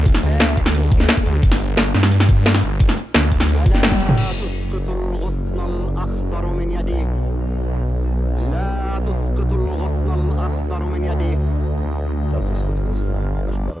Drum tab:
CC |----------------|----------------|----------------|x---------------|
HH |x-x-xxx-xxx-xxx-|x-x-xxx-xxx-x-x-|x-x-xxx-xxxxxxx-|----------------|
SD |-o--o--o---oo---|-o--o-oo-o--oo--|-o--o--o---oo---|----------------|
T1 |----------------|----------------|------------oo--|----------------|
T2 |----------------|----------------|---------------o|----------------|
BD |o-----o---o--o--|o---------o-----|o-----o---o--o--|----------------|

CC |----------------|----------------|----------------|----------------|
HH |----------------|----------------|----------------|----------------|
SD |----------------|----------------|----------------|----------------|
T1 |----------------|----------------|----------------|----------------|
T2 |----------------|----------------|----------------|----------------|
BD |----------------|----------------|----------------|----------------|

CC |----------------|----------------|
HH |----------------|----------------|
SD |----------------|----------------|
T1 |----------------|----------------|
T2 |----------------|----------------|
BD |----------------|----------------|